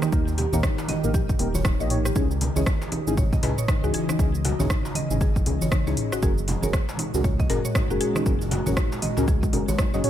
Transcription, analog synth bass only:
0.13 D#2
0.53 D#2
1.04 A#1
1.40 D#1
1.80 A#1
2.16 C#2
2.56 C#2
3.07 G#1
3.43 C#2
3.84 C#2
4.19 C#2
4.60 C#2
5.11 G#1
5.46 C#2
5.87 C#2
6.23 F#1
6.63 F#1
7.14 C#2
7.50 F#1
7.90 F#1
8.26 F#1
8.67 F#1
9.17 C#2
9.53 F#1
9.94 F#1

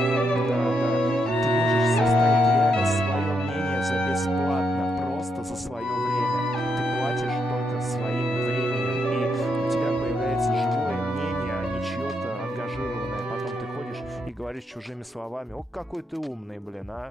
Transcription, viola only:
Already playing: G4
0.55 E4
1.28 F#4
1.65 F#4
2.01 A#4
2.76 C#5
3.14 B4
3.52 A#4
5.81 F#4
6.19 D4
6.57 E4
6.93 F#4
7.29 D4
8.02 E4
8.36 F#4
8.71 G4
9.42 E4
10.19 F#4
10.54 A#4
10.91 B4
11.63 C#5
12.40 D5

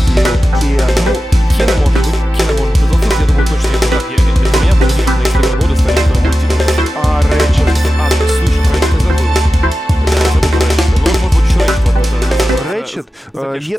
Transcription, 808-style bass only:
Already playing: A1
0.43 A1
1.32 A1
1.86 A1
2.57 G1
2.75 A1
3.29 A1
4.18 A1
4.72 A1
5.43 G1
5.61 D2
6.15 D2
7.04 D2
7.58 D2
8.29 C2
8.47 D2
9.00 D2
9.89 D2
10.43 D2
11.06 A1
11.14 A1
11.32 A1
11.86 A1

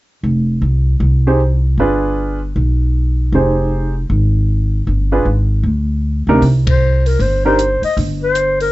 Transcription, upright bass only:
0.23 F1
0.62 C2
1.00 C2
1.77 G1
2.56 B1
3.32 F1
4.10 G#1
4.87 G1
5.25 G#1
5.63 D2
6.27 D2
6.42 C2
7.19 G1
7.82 muted upright bass stroke
7.97 G1

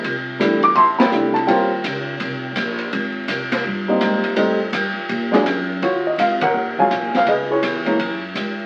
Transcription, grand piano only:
0.40 G3 A3 D4 E4
0.64 D6
0.76 E5 A5 C6
0.99 E5 G5 B5
1.11 G3 A3 D4 E4
1.34 A5
1.47 G3 C4 C#4 F4 G5
1.51 A#4 C#5
3.88 G3 A#3 C4 D#4
4.36 G3 A3 C4 D#4
5.31 F#3 G#3 D4 G#4
5.83 F4 F#4 C#5
6.07 D#5
6.20 F5
6.42 A#4 C#5 F#5
6.79 F#3 G#3 C#4 F4 C#5 F5 G#5
7.17 F5
7.28 G#4 B4 D#5
7.50 E4 G#4 C#5
7.85 E3 G#3 A#3 C#4

